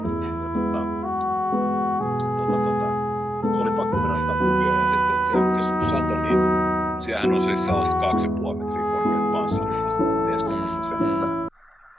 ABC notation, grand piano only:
X:1
M:4/4
L:1/8
Q:1/4=63
K:E
V:1 name="Grand piano"
E,, [G,B,B]2 [G,B,B] B,, [G,B,B]2 [G,B,B] | D,, [F,B,F]2 [F,B,F] D,, [F,B,F]2 [F,B,F] | E,, [G,B,E]2 [G,B,E] A,,, [E,CE]2 [E,CE] |]